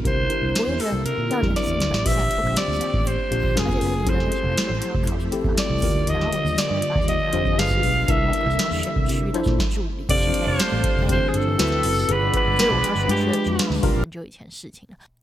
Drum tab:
CC |----------------|x---------------|----------------|----------------|
HH |x-x-x-o-x-x-x-x-|x-x-x-x-x-x-x-o-|x-x-x-x-x-x-x-o-|x-x-x-x-x-x-x-o-|
SD |----o------oo-oo|-o--o-------o---|-o--o-------o---|-o--o-------o---|
BD |o----------o----|o------o---o-o--|o------o---o--o-|-------o---o-o--|

CC |----------------|x---------------|----------------|
HH |x-x-x-x-x-x-----|x-x-x-x-x-x-x-o-|x-x-x-x-x-x-x-o-|
SD |----o------oo---|----o-------oo--|----o-------oo--|
BD |o------o---oo---|o-----o-o-------|--o-----------o-|